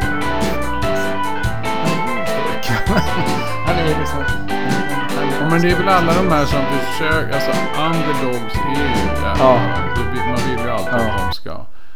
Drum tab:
HH |xxxxxxx|xxxxxxx|xxxxxxx|xxxxxxx|
SD |--o----|-oo-o--|-oo----|--o----|
T2 |-------|-------|-------|-------|
FT |-------|-------|-------|-------|
BD |o---o--|o------|o---o--|o------|

HH |xxxxxxx|xxxxxxx|xxxx---|xxxxxxx|
SD |-oo--o-|--o--o-|--o-o--|--o----|
T2 |-------|-------|-----o-|-------|
FT |-------|-------|------o|-------|
BD |o---o--|o------|o---o--|o-----o|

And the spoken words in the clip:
Ja, vet fan alltså. Han är ju en skurk. Han är ju liksom en, en, en charmerande Ja, men det är väl alla de här som försöker, alltså underdogs är ju jävla, Ja. det, man vill ju alltid Ja. att de ska